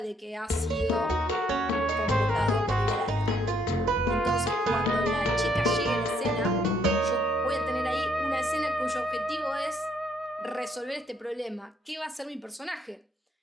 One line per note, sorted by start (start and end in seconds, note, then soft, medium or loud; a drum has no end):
0.50 0.79 D#2 loud
0.50 high bongo medium
0.50 high conga soft
0.50 maracas medium
0.70 1.09 C#5 medium
0.70 high conga soft
0.70 maracas soft
0.79 0.99 D#2 medium
0.90 1.27 D#4 medium
0.90 high bongo medium
0.90 high conga loud
0.90 maracas soft
1.09 1.28 D#2 medium
1.09 1.29 F#4 medium
1.09 high conga soft
1.09 maracas medium
1.29 1.72 F#4 medium
1.29 1.49 A#4 medium
1.29 high bongo medium
1.29 high conga soft
1.29 maracas medium
1.49 2.06 D#2 medium
1.49 1.88 C#4 medium
1.49 high conga soft
1.49 maracas soft
1.69 2.09 C#5 loud
1.69 high bongo medium
1.69 low bongo medium
1.69 high conga medium
1.69 maracas soft
1.89 2.08 D#4 medium
1.89 maracas medium
2.08 2.37 G#1 loud
2.08 2.47 C4 medium
2.08 2.31 C5 loud
2.08 high bongo medium
2.08 high conga soft
2.08 maracas medium
2.29 2.50 A#4 medium
2.29 high bongo soft
2.29 high conga soft
2.29 maracas soft
2.38 2.57 G#1 medium
2.48 2.68 G#4 medium
2.48 high bongo medium
2.48 high conga loud
2.48 maracas soft
2.67 2.87 G#1 medium
2.67 3.07 C4 medium
2.67 3.05 F#4 medium
2.67 high conga soft
2.67 maracas medium
2.88 high bongo medium
2.88 high conga soft
2.88 maracas medium
3.07 3.64 G#1 medium
3.07 3.27 D#4 medium
3.07 high bongo soft
3.07 high conga soft
3.07 maracas soft
3.28 3.47 G#4 medium
3.28 high bongo medium
3.28 low bongo medium
3.28 high conga medium
3.28 maracas soft
3.47 3.86 F4 medium
3.47 high bongo soft
3.47 high conga soft
3.47 maracas medium
3.67 3.95 F1 medium
3.67 high bongo medium
3.67 high conga soft
3.67 maracas medium
3.87 4.26 B4 medium
3.87 high conga soft
3.87 maracas soft
3.97 4.16 F1 medium
4.07 4.48 F4 medium
4.07 high bongo medium
4.07 high conga medium
4.07 maracas soft
4.26 4.45 F1 medium
4.26 4.46 F4 medium
4.26 high conga soft
4.26 maracas medium
4.46 4.88 G#4 medium
4.46 4.66 G#4 medium
4.46 high bongo medium
4.46 high conga soft
4.46 maracas medium
4.66 5.23 F1 medium
4.66 5.05 B3 medium
4.66 high conga soft
4.66 maracas soft
4.86 5.08 D#5 loud
4.86 high bongo medium
4.86 low bongo medium
4.86 high conga medium
4.86 maracas soft
5.06 5.25 D4 medium
5.06 6.45 D5 loud
5.06 high conga medium
5.06 maracas medium
5.25 5.54 A#1 medium
5.25 5.64 A#3 medium
5.25 high bongo medium
5.25 high conga soft
5.25 maracas medium
5.46 high bongo soft
5.46 high conga soft
5.46 maracas soft
5.55 5.74 A#1 loud
5.66 5.85 F4 medium
5.66 high bongo medium
5.66 high conga loud
5.66 maracas soft
5.85 6.04 A#1 medium
5.85 6.24 A#3 medium
5.85 high conga soft
5.85 maracas medium
6.05 high bongo medium
6.05 high conga soft
6.05 maracas medium
6.25 6.81 A#1 medium
6.25 6.44 D4 medium
6.25 high bongo medium
6.25 high conga medium
6.25 maracas soft
6.38 high bongo medium
6.45 6.64 F4 medium
6.45 low conga medium
6.45 maracas soft
6.52 low bongo medium
6.65 6.84 F#4 medium
6.65 low bongo loud
6.65 low conga medium
6.65 maracas medium
6.84 11.47 D#2 medium
6.84 11.47 D#4 medium
6.84 11.47 A#4 medium
6.84 11.47 C#5 medium
6.84 10.77 D#5 medium
6.84 low bongo loud
6.84 low conga loud
6.84 maracas medium